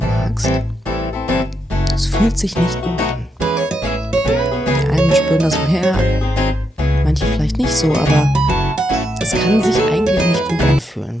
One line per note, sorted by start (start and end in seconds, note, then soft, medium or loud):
0.01 0.69 A1 medium
0.01 0.23 E3 medium
0.01 0.23 G3 medium
0.01 0.24 C4 medium
0.01 0.24 E4 medium
0.01 0.24 A4 medium
0.43 0.55 E3 medium
0.43 0.55 G3 medium
0.43 0.56 C4 medium
0.43 0.56 E4 medium
0.43 0.56 A4 medium
0.85 1.22 A1 medium
0.85 1.08 E3 medium
0.85 1.08 G3 medium
0.85 1.08 C4 medium
0.85 1.08 E4 medium
0.85 1.08 A4 medium
1.13 1.27 C4 soft
1.13 1.27 E4 soft
1.13 1.28 A4 medium
1.28 1.65 G1 medium
1.28 1.40 E3 medium
1.28 1.40 G3 medium
1.28 1.40 C4 medium
1.28 1.40 E4 medium
1.28 1.41 A4 medium
1.70 2.38 F#1 medium
1.70 1.92 C#3 medium
1.70 1.93 E3 medium
1.70 1.93 F#3 medium
1.70 1.93 A3 medium
1.70 1.93 C#4 medium
1.70 1.93 E4 medium
1.70 1.93 F#4 medium
1.70 1.93 A4 medium
2.12 2.25 C#3 medium
2.12 2.25 E3 medium
2.12 2.25 F#3 medium
2.12 2.25 A3 medium
2.12 2.25 C#4 medium
2.12 2.25 E4 medium
2.12 2.25 F#4 medium
2.12 2.25 A4 medium
2.55 3.23 B1 medium
2.55 2.77 B2 medium
2.55 2.78 F#3 medium
2.55 2.78 A3 medium
2.55 2.78 D#4 medium
2.55 2.78 F#4 medium
2.55 2.78 B4 medium
2.83 2.97 A3 soft
2.83 2.98 D#4 soft
2.83 2.97 F#4 medium
2.98 3.10 B2 medium
2.98 3.10 F#3 medium
2.98 3.10 A3 medium
2.98 3.10 D#4 medium
2.98 3.10 F#4 medium
2.98 3.10 B4 medium
3.40 3.74 E2 medium
3.40 3.62 E3 medium
3.40 3.62 G#3 medium
3.40 3.62 B3 medium
3.40 3.63 C#4 medium
3.40 3.63 G#4 medium
3.40 3.63 B4 medium
3.40 3.57 B4 medium
3.57 3.70 C#5 medium
3.71 3.85 D#5 medium
3.82 4.18 A1 medium
3.82 3.94 E3 medium
3.82 3.94 G#3 medium
3.82 3.94 B3 medium
3.82 3.95 C#4 medium
3.82 3.95 G#4 medium
3.82 3.95 B4 loud
3.82 4.12 E5 medium
4.13 4.25 C#5 medium
4.24 4.61 B1 medium
4.24 4.47 E3 medium
4.24 4.47 G#3 medium
4.24 4.47 B3 medium
4.24 4.47 C#4 medium
4.24 4.48 G#4 medium
4.24 4.48 B4 medium
4.24 4.82 B4 medium
4.51 4.65 B3 soft
4.51 4.66 C#4 medium
4.51 4.66 G#4 medium
4.66 5.03 C#2 medium
4.66 4.78 E3 medium
4.66 4.79 G#3 medium
4.66 4.79 B3 medium
4.66 4.79 C#4 medium
4.66 4.79 G#4 medium
4.66 4.79 B4 medium
4.82 4.98 A4 medium
4.98 5.10 C#5 medium
5.08 5.77 D#2 medium
5.08 5.31 D#3 medium
5.08 5.31 F#3 medium
5.08 5.31 C#4 medium
5.08 5.32 D#4 medium
5.08 5.32 A4 medium
5.08 5.36 C#5 medium
5.40 5.54 D#5 medium
5.51 5.63 D#3 medium
5.51 5.63 F#3 medium
5.51 5.64 C#4 medium
5.51 5.64 D#4 medium
5.51 5.64 A4 medium
5.55 5.82 D#5 medium
5.83 5.88 C#5 medium
5.93 6.62 G#1 medium
5.93 6.16 D#3 medium
5.93 6.16 F#3 medium
5.93 6.16 C4 medium
5.93 6.16 D#4 medium
5.93 6.16 G#4 medium
5.99 6.62 C5 medium
6.21 6.36 C4 soft
6.21 6.36 D#4 soft
6.21 6.36 G#4 medium
6.36 6.48 D#3 medium
6.36 6.48 F#3 medium
6.36 6.48 C4 medium
6.36 6.48 D#4 loud
6.36 6.49 G#4 medium
6.78 7.20 C#2 medium
6.78 7.00 C#3 medium
6.78 7.01 E3 medium
6.78 7.01 G#3 medium
6.78 7.01 B3 medium
6.78 7.01 C#4 medium
6.78 7.01 E4 medium
6.78 7.01 G#4 medium
7.21 7.62 A1 medium
7.21 7.32 C#3 medium
7.21 7.33 E3 medium
7.21 7.33 G#3 medium
7.21 7.33 B3 medium
7.21 7.33 C#4 medium
7.21 7.33 E4 medium
7.21 7.33 G#4 medium
7.63 8.04 B1 medium
7.63 7.85 C#3 medium
7.63 7.85 E3 medium
7.63 7.86 G#3 medium
7.63 7.85 B3 medium
7.63 7.85 C#4 medium
7.63 7.86 E4 medium
7.63 7.86 G#4 medium
7.89 8.05 B3 soft
7.89 8.05 C#4 medium
7.89 8.04 G#4 soft
7.95 8.07 D#5 loud
8.05 8.46 C#2 medium
8.05 8.17 C#3 medium
8.05 8.17 E3 loud
8.05 8.18 G#3 medium
8.05 8.18 B3 medium
8.05 8.18 C#4 medium
8.05 8.18 E4 medium
8.05 8.18 G#4 loud
8.10 8.34 G#5 medium
8.35 8.48 B5 loud
8.48 8.73 F#1 medium
8.48 8.70 C#3 medium
8.48 8.70 E3 medium
8.48 8.70 F#3 medium
8.48 8.70 A3 medium
8.48 8.70 C#4 medium
8.48 8.70 E4 medium
8.48 8.71 F#4 medium
8.48 8.71 A4 medium
8.48 8.75 A5 medium
8.78 8.93 F#5 medium
8.89 9.31 A1 medium
8.89 9.01 C#3 medium
8.89 9.01 E3 medium
8.89 9.02 F#3 medium
8.89 9.02 A3 medium
8.89 9.02 C#4 medium
8.89 9.02 E4 medium
8.89 9.02 F#4 medium
8.89 9.02 A4 loud
8.93 9.18 E5 medium
9.21 9.34 D5 medium
9.31 9.73 B1 medium
9.31 9.54 B2 medium
9.31 9.54 F#3 medium
9.31 9.54 A3 medium
9.31 9.54 D#4 medium
9.31 9.55 F#4 medium
9.31 9.55 B4 medium
9.35 9.60 D#5 medium
9.59 9.74 A3 soft
9.59 9.74 D#4 soft
9.59 9.73 F#4 soft
9.63 9.79 F#4 medium
9.74 10.15 D#2 medium
9.74 9.86 B2 medium
9.74 9.86 F#3 medium
9.74 9.86 A3 medium
9.74 9.86 D#4 medium
9.74 9.87 F#4 loud
9.74 9.86 B4 medium
9.79 10.03 A4 medium
10.06 10.19 C#5 medium
10.16 10.58 E2 medium
10.16 10.38 E3 medium
10.16 10.39 G#3 medium
10.16 10.39 B3 medium
10.16 10.39 D#4 medium
10.16 10.39 G#4 medium
10.16 10.32 D#5 medium
10.34 10.46 B4 medium
10.49 10.61 G#4 medium
10.59 10.79 C#2 medium
10.59 10.71 E3 medium
10.59 10.71 G#3 medium
10.59 10.71 B3 medium
10.59 10.71 D#4 medium
10.59 10.79 E4 medium
10.59 10.71 G#4 medium